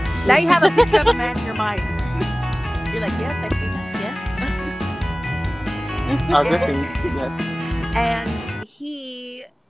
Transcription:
<<
  \new Staff \with { instrumentName = "Clean electric guitar" } { \time 4/4 \key e \major \tempo 4 = 139 b'4 gis'8 fis'8 gis'8 b'8 gis'8 b'8 | b'4 gis'8 fis'8 gis'8 b'8 gis'8 b'8 | cis''4 a'8 gis'8 a'8 cis''8 gis'8 b'8 | b'4 gis'8 fis'8 gis'8 b'8 gis'8 b'8 |
b'4 gis'8 fis'8 gis'8 b'8 gis'8 b'8 | }
  \new Staff \with { instrumentName = "Clean electric guitar" } { \time 4/4 \key e \major << { <dis' e'>8 b8 gis'8 dis'8 gis'8 dis'8 b8 dis'8 | dis'8 b8 gis'8 dis'8 gis'8 dis'8 b8 dis'8 | cis'8 a8 e'8 b16 cis'16 e'8 cis'8 a8 cis'8 | b8 e'8 b16 cis'16 e'8 cis'8 b8 cis'8 cis'8 |
dis'8 gis8 gis'8 dis'8 gis'8 dis'8 gis8 dis'8 | } \\ { e,4. e4. b,4 | e,4. e4. b,4 | fis,4. fis4. cis8 e,8~ | e,4 e4. e,4 e,8 |
e,4. e4. b,4 | } >> }
  \new Staff \with { instrumentName = "Overdriven electric guitar" } { \time 4/4 \key e \major r1 | r1 | r1 | r1 |
<e gis b e'>8 r4 <e gis b e'>8 r4 <e gis b e'>8 r8 | }
  \new Staff \with { instrumentName = "Picked electric bass" } { \clef bass \time 4/4 \key e \major e,16 e,16 e4. e16 e8 r16 dis,16 r16 gis,16 r16 | dis,16 e,16 b,,4. dis,16 e8. e,8 e,16 r16 | fis,16 fis,16 fis4. fis16 fis8 r16 fis,16 r16 e,16 r16 | b,,16 e,16 gis,,4. b,,16 e8. e,8 e,16 r16 |
e,16 e,16 e4. e16 e8 r16 dis,16 r16 gis,16 r16 | }
  \new DrumStaff \with { instrumentName = "Drums" } \drummode { \time 4/4 <cymc bd>8 hh8 <hh sn>8 hh16 bd16 hh16 bd16 hh8 <hh sn>8 hh8 | <hh bd>8 <hh bd>8 <hh sn>8 hh16 bd16 hh16 bd16 <hh bd>8 <hh sn>8 hh8 | <hh bd>8 hh8 <hh sn>8 hh16 bd16 hh16 <bd sn>16 hh8 <hh sn>8 <hh bd>8 | hh8 <hh bd>8 <hh sn>8 hh16 bd16 hh16 bd16 <hh bd>8 <hh sn>8 hh8 |
<hh bd>8 hh8 <hh sn>8 hh16 bd16 hh16 bd16 hh8 <hh sn>16 sn16 <hh sn>8 | }
>>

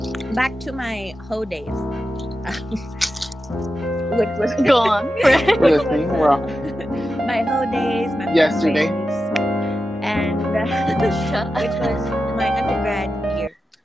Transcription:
\new Staff \with { instrumentName = "Grand piano" } { \time 6/8 \key f \minor \tempo 4. = 72 << { r2. | r2. | r8 c''8 f''8 ees''4 des''8~ | des''8 bes'8 c''8 des''4. |
r8 f''8 aes''8 g''4 f''8~ | f''8 des''8 ees''8 f''4. | r8 des''8 g''8 f''4 ees''8 | r8 des''8 g''8 f''4 ees''8 | } \\ { <c, c' f' aes'>2. | <c, bes e' g'>2. | <f, c' f' aes'>2. | <des, c' f' aes'>4. <des, c' f' aes'>4. |
<g, bes des' f'>4. <g, bes des' f'>4. | <aes, aes c' f'>4. <aes, aes c' f'>4. | <f, aes des' f'>4. <ees, g c' g'>4. | <des, bes des' f'>4. <c, aes ees' aes'>4. | } >> }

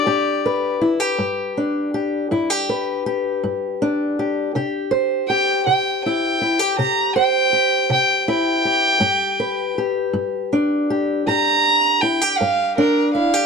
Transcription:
<<
  \new Staff \with { instrumentName = "Fiddle" } { \time 12/8 \key g \major \tempo 4. = 53 d''4 r1 r4 | r4 g''8 g''8 g''4 bes''8 g''4 g''8 g''4~ | g''4 r2 bes''4 g''8 f''8 bes'8 f''8 | }
  \new Staff \with { instrumentName = "Steel-string acoustic guitar" } { \time 12/8 \key g \major << { g'8 b'8 e'16 g'8. d'8 g'8 e'16 g'16 b'8 g'4 d'8 g'8 | g'8 c''8 g'4 e'8 e'16 g'16 g'8 c''8 g'4 e'8 g'8 | g'8 b'8 g'4 d'8 g'8 g'4 e'16 g'8. d'8 e'16 g'16 | } \\ { g,4 r8 g,4 r8 g,4 r8 g,4 r8 | c4 r8 c4 r8 c4 r8 c4 r8 | g,4 r8 g,4 r8 g,4 r8 g,4 r8 | } >> }
>>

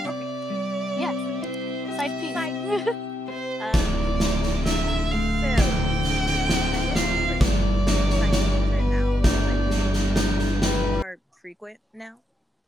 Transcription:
<<
  \new Staff \with { instrumentName = "Glockenspiel" } { \time 4/4 \key d \dorian \tempo 4 = 65 r1 | d'''4 e'''4 d'''4 c'''4 | d'''4 d'''4 g'''4 g'''4 | }
  \new Staff \with { instrumentName = "Violin" } { \time 4/4 \key d \dorian d''4. c''8 e''4 r8 c''8 | d''4 e''8 f''8 g''4. f''8 | d''4. b'8 d''4 r8 b'8 | }
  \new Staff \with { instrumentName = "String section" } { \time 4/4 \key d \dorian << { e''1 | d''1~ | d''1 | } \\ { <c c' g'>1 | <d c' f'>1 | <g g' b'>1 | } >> }
  \new Staff \with { instrumentName = "Clean electric guitar" } { \time 4/4 \key d \dorian c8 g8 c'8 e'8 g'8 c'8 g'8 c''8 | d,8 a,8 d8 a8 c'8 d8 c'8 f'8 | g,8 d8 g8 b8 d'8 g8 d'8 g'8 | }
  \new Staff \with { instrumentName = "Fingered electric bass" } { \clef bass \time 4/4 \key d \dorian r1 | d,,1 | g,,1 | }
  \new DrumStaff \with { instrumentName = "Drums" } \drummode { \time 4/4 r4 r4 r4 r4 | <bd sn>8 sn16 sn16 sn4 <bd sn>8 sn16 sn16 sn16 sn16 sn8 | <bd sn>8 sn16 sn16 sn4 <bd sn>8 sn16 sn16 sn16 sn16 sn8 | }
>>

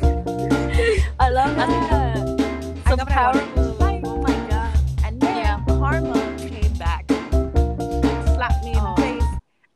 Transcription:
<<
  \new Staff \with { instrumentName = "Reed electric piano" } { \time 4/4 \key c \mixolydian \tempo 4 = 128 << { r1 | r1 | r2. a''8 bes''8~ | bes''8 r2. r8 |
r4. e''16 f''16 g''8. a''16 <bes'' d'''>8 bes''8 | } \\ { <d' f' bes' f''>8 <d' f' bes' f''>4 r2 <d' f' bes' f''>8 | <c' e' g' e''>8 <c' e' g' d'' e''>4 r2 <c' e' g' e''>8 | <d' f' bes' f''>8 <d' f' bes' g''>4 r2 r8 | <c' e' g' e''>8 <c' e' g' e''>4 r2 <c' e' g' e''>8 |
<d' f' bes' f''>8 <d' f' bes' f''>4 r2 r8 | } >> }
  \new Staff \with { instrumentName = "Clean electric guitar" } { \time 4/4 \key c \mixolydian r4 <d' f' bes' d''>8 r4. <d' f' bes' d''>8 r8 | r4 <c' e' g' c''>8 r4. <c' e' g' c''>8 r8 | r4 <bes d' f' bes'>8 r4. <bes d' f' bes'>8 r8 | r4 <c' e' g' c''>8 r4. <c' e' g' c''>8 r8 |
r4 <bes d' f' bes'>8 r4. <bes d' f' bes'>8 r8 | }
  \new Staff \with { instrumentName = "Upright bass" } { \clef bass \time 4/4 \key c \mixolydian bes,,8. c,8. d,8 d,8 c,8 bes,,8 b,,16 r16 | c,8. d,8. e,8 e,8 d,8. r16 c,16 a,,16 | bes,,8. c,8 r16 d,16 d,16 c,8 bes,,8. r16 a,,16 b,,16 | c,8. d,8. e,8 e,8 d,8. r16 c,16 a,,16 |
bes,,8. c,8. d,8 d,8 c,8. r16 bes,,16 b,,16 | }
  \new DrumStaff \with { instrumentName = "Drums" } \drummode { \time 4/4 <hh bd>8 hh16 hh16 <hh sn>8 <hh bd>16 sn16 <hh bd>8 <hh bd>8 sn16 sn16 sn16 sn16 | <hh bd>8 hh16 hh16 <hh sn>8 hh16 sn16 <hh bd>16 hh16 <hh bd>8 <hh sn>8 <hho bd>8 | <hh bd>8 hh8 <hh sn>8 <hh bd>16 sn16 <hh bd>16 hh16 <hh bd>8 <hh sn>8 <hh bd>8 | <hh bd>8 hh16 sn16 <hh sn>8 hh16 sn16 <hh bd>16 hh16 <hh bd>8 <hh sn>8 <hh bd>8 |
<hh bd>8 hh16 hh16 <hh sn>8 <hh bd>8 <hh bd>16 hh16 <hh bd>8 <hh sn>8 <hh bd>8 | }
>>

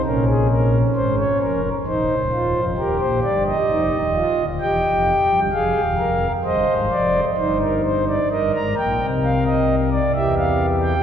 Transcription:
<<
  \new Staff \with { instrumentName = "Pipe organ" } { \time 3/4 \key ees \mixolydian \tempo 4 = 66 << { bes'16 aes'16 bes'8 c''16 des''16 bes'8 c''4 | bes'16 c''16 d''16 ees''4~ ees''16 g''4 | f''4 ees''8 d''8 c''16 bes'16 c''16 d''16 | \key ees \major ees''16 bes''16 g''8 f''16 ees''8 d''16 e''16 f''8 g''16 | } \\ { des'2 ees'8 f'8 | g'4 ees'8 f'8 g'4 | aes'8 bes'8 c''4 ees'4 | bes'2 g'4 | } >> }
  \new Staff \with { instrumentName = "Pipe organ" } { \clef bass \time 3/4 \key ees \mixolydian <bes,, bes,>4 <aes,, aes,>8 <f,, f,>8 <ees,, ees,>16 <des,, des,>16 <ees,, ees,>16 <f,, f,>16 | <ees,, ees,>16 <bes,, bes,>16 <g,, g,>8 <f,, f,>16 <ees,, ees,>8 <d,, d,>16 <e,, e,>16 <f,, f,>8 <g,, g,>16 | <f,, f,>16 <ees,, ees,>16 <f,, f,>8 <g,, g,>16 <aes,, aes,>16 <f,, f,>8 <g,, g,>4 | \key ees \major <g,, g,>16 <aes,, aes,>16 <bes,, bes,>16 <c, c>4~ <c, c>16 <e, e>4 | }
>>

